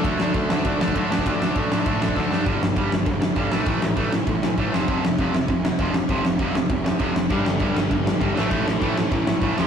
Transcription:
<<
  \new Staff \with { instrumentName = "Distorted electric guitar" } { \clef bass \time 4/4 \key d \mixolydian \tempo 4 = 198 <d a d'>8 <d a d'>8 <d a d'>8 <d a d'>8 <d a d'>8 <d a d'>8 <d a d'>8 <d a d'>8 | <d a d'>8 <d a d'>8 <d a d'>8 <d a d'>8 <d a d'>8 <d a d'>8 <d a d'>8 <d a d'>8 | \key a \minor <g, d g>8 <g, d>8 <g, d g>8 <g, d>8 <g, d>8 <g, d>8 <g, d g>8 <a, e a>8 | <a, e a>8 <a, e>8 <a, e a>8 <a, e>8 <a, e>8 <a, e>8 <a, e a>8 <f, c f>8 |
<f, c f>8 <f, c>8 <f, c f>8 <f, c>8 <f, c>8 <f, c>8 <f, c f>8 <f, c>8 | <f, c f>8 <f, c>8 <f, c f>8 <f, c>8 <f, c>8 <f, c>8 <f, c f>8 <f, c>8 | <g, d g>8 <g, d>8 <g, d g>8 <g, d>8 <g, d>8 <g, d>8 <g, d g>8 <a, e a>8 | <a, e a>8 <a, e>8 <a, e a>8 <a, e>8 <a, e>8 <a, e>8 <a, e a>8 <f, c f>8 | }
  \new Staff \with { instrumentName = "Overdriven electric guitar" } { \clef bass \time 4/4 \key d \mixolydian <d a d'>8 <d a d'>8 <d a d'>8 <d a d'>8 <d a d'>8 <d a d'>8 <d a d'>8 <d a d'>8 | <d a d'>8 <d a d'>8 <d a d'>8 <d a d'>8 <d a d'>8 <d a d'>8 <d a d'>8 <d a d'>8 | \key a \minor <g, d g>8 <g, d>8 <g, d g>8 <g, d>8 <g, d>8 <g, d>8 <g, d g>8 <a, e a>8 | <a, e a>8 <a, e>8 <a, e a>8 <a, e>8 <a, e>8 <a, e>8 <a, e a>8 <f, c f>8 |
<f, c f>8 <f, c>8 <f, c f>8 <f, c>8 <f, c>8 <f, c>8 <f, c f>8 <f, c>8 | <f, c f>8 <f, c>8 <f, c f>8 <f, c>8 <f, c>8 <f, c>8 <f, c f>8 <f, c>8 | <g, d g>8 <g, d>8 <g, d g>8 <g, d>8 <g, d>8 <g, d>8 <g, d g>8 <a, e a>8 | <a, e a>8 <a, e>8 <a, e a>8 <a, e>8 <a, e>8 <a, e>8 <a, e a>8 <f, c f>8 | }
  \new Staff \with { instrumentName = "Overdriven electric guitar" } { \clef bass \time 4/4 \key d \mixolydian r1 | r1 | \key a \minor r1 | r1 |
r1 | r1 | <g, d g>4. <g, d g>2 <a, e a>8~ | <a, e a>4 <a, e a>2~ <a, e a>8 <f, c f>8 | }
  \new Staff \with { instrumentName = "Picked electric bass" } { \clef bass \time 4/4 \key d \mixolydian d,8 d,8 d,8 d,8 d,8 d,8 d8 d,8 | d,4 a,,4 a,4 d,8 g,8 | \key a \minor g,,8 g,,8 g,,8 g,,8 g,,4 g,,8 a,,8 | a,,8 a,,8 a,,4 a,,4 a,,8 f,,8 |
f,,8 f,,8 f,,8 f,,8 f,,4 f,,4 | f,,8 f,,8 f,,4 f,,4 f,,8 f,,8 | g,,8 g,,8 g,,8 g,,8 g,,4 g,,8 a,,8 | a,,8 a,,8 a,,4 a,,4 a,,8 f,,8 | }
  \new DrumStaff \with { instrumentName = "Drums" } \drummode { \time 4/4 <bd cymr>8 sn8 <bd cymr>8 sn8 <bd cymr>8 sn16 bd16 <bd cymr>8 sn16 bd16 | <bd cymr>8 sn8 <bd cymr>8 sn8 <bd cymr>8 sn16 bd16 <bd sn>8 sn8 | <cymc bd>8 sn8 <cymc bd>8 sn8 <cymc bd>8 sn8 <cymc bd>8 sn8 | <cymc bd>8 sn8 <cymc bd>8 sn8 <cymc bd>8 sn8 <cymc bd>8 sn8 |
<cymc bd>8 sn8 <cymc bd>8 sn8 <cymc bd>8 sn8 <cymc bd>8 sn8 | <cymc bd>8 sn8 <cymc bd>8 sn8 <cymc bd>8 sn8 <cymc bd>8 sn8 | <cymc bd>8 sn8 <cymc bd>8 sn8 <cymc bd>8 sn8 <cymc bd>8 sn8 | <cymc bd>8 sn8 <cymc bd>8 sn8 <cymc bd>8 sn8 <cymc bd>8 sn8 | }
>>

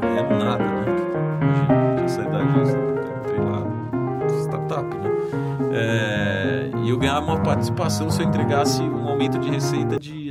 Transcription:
<<
  \new Staff \with { instrumentName = "Grand piano" } { \time 12/8 \key aes \mixolydian \tempo 4. = 72 << { des''16 ees''16 des''16 c''16 bes'16 c''16 des''4. ees''4. des''16 c''16 aes'16 bes'16 c''16 aes'16 | r1. | r1. | } \\ { f'8 des'8 ees'8 f'4. g'4. aes'4. | f'8 ees'8 f'16 g'16 aes'8 g'8 f'16 g'16 aes'8 bes'8 aes'8 bes'8 c''8 aes'8 | f'2. g'16 aes'16 g'16 f'16 g'16 aes'16 g'16 f'16 ees'16 f'16 g'16 aes'16 | } >> }
  \new Staff \with { instrumentName = "Grand piano" } { \clef bass \time 12/8 \key aes \mixolydian bes8 aes8 g8 f8 ees8 des8 c8 f8 ees16 des16 c4. | aes,8 bes,8 c8 ees4. f8 des8 c8 bes,8 aes,8 c8 | bes,8 f,8 g,16 aes,16 bes,8 aes,8 g,16 aes,16 bes,8 c8 bes,8 c8 des8 bes,8 | }
>>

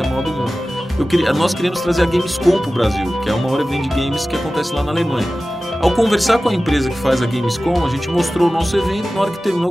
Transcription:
<<
  \new Staff \with { instrumentName = "Clean electric guitar" } { \time 9/8 \key c \major \tempo 4. = 93 e''8 b'8 c''8 b'16 c''8 r16 c''16 b'16 d''16 c''16 e''8 c''16 e''16 | b'8 c''8 g'16 b'8 c''16 g'8 b'8 c''16 d''16 c''16 b'16 g'16 a'16 | e''8 b'8 c''8 b'16 c''8 r16 c''16 b'16 d''16 c''16 e''8 c''16 e''16 | b'8 c''8 g'16 b'8 c''16 g'8 b'8 c''16 d''16 c''16 b'16 g'16 a'16 |
b'8 g'16 b'8 d''16 b'8 d''16 b'8 d''16 a'16 b'8 d''16 b'8 | }
  \new Staff \with { instrumentName = "Trumpet" } { \time 9/8 \key c \major r1 r8 | r1 r8 | r1 r8 | r1 r8 |
b'8 g'8 a'8 g'8 g'8 b'4. b'8 | }
  \new Staff \with { instrumentName = "Clean electric guitar" } { \time 9/8 \key c \major << { e'8 g'8 b'4 g'4 b'8 g'8 e'8 | e'8 g'8 b'4 g'2~ g'8 | e'8 f'8 a'4 f'4 a'8 f'8 e'8 | <g e' g' b'>8 g'8 b'4 g'4 a'16 b'16 g'8 e'8 |
r8 d'4 d'4 g'8 g'8 d'4 | } \\ { c4 g4. g4. c8 | c4 g4. g8 c8 d8 e8 | f4 a4. f4. f8 | c4 g4. g4. c8 |
e4 g4 b,2 e8 | } >> }
  \new Staff \with { instrumentName = "Fingered electric bass" } { \clef bass \time 9/8 \key c \major c,8. g,8 r16 c8 r16 e,8. g,8 c8 r16 b,,16 | e,8 r16 c,8 r16 a,8 r16 c,4 c8 r16 e,8 | f,8. c,8 r16 f8 r16 a,8. c,8 f8 r16 e,16 | c,8 r16 c,8 r16 a,8 r16 c,4 c8 r16 d,8 |
e,4 d,8 r8 e,8 e,16 r16 g,16 e8 r8. | }
  \new DrumStaff \with { instrumentName = "Drums" } \drummode { \time 9/8 <hh bd>8 hh8 <hh sn>8 hh8 <hh bd sn>8 hh8 <hh sn>8 <hh sn>8 hh8 | <hh bd>8 <hh sn>8 <hh sn>8 hh8 <hh bd>8 hh8 <hh sn>8 hh8 hh8 | <hh bd>8 hh8 <hh sn>8 hh8 <hh bd>8 hh8 <hh sn>8 hh8 hh8 | <hh bd>8 <hh sn>8 <hh sn>8 hh8 <hh bd>8 <hh sn>8 <hh sn>8 hh8 hh8 |
<hh bd>8 hh8 <hh sn>8 hh8 <hh bd>8 <hh bd sn>8 <hh sn>8 hh8 hh8 | }
>>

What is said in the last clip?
a maior do mundo. Eu queria, nós queríamos trazer a Gamescom para o Brasil, que é uma hora evento de games que acontece lá na Alemanha. Ao conversar com a empresa que faz a Gamescom, a gente mostrou o nosso evento. Na hora que terminou,